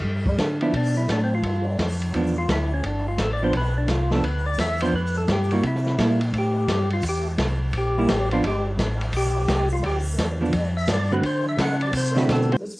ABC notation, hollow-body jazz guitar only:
X:1
M:4/4
L:1/8
Q:"Swing" 1/4=172
K:Gmix
V:1 name="Hollow-body jazz guitar"
z3 [F,B,D] z4 | z4 [F,B,D] z3 | z3 [F,B,D] z3 [F,B,D] | z3 [F,B,D] z3 [G,_B,E] |
z2 [G,_B,E] z4 z | z4 z [G,_B,E] z [F,=B,D] | z8 | z3 [F,B,D] z3 [D,A,C^F] |
z4 z [D,A,C^F]2 [D,A,CF] |]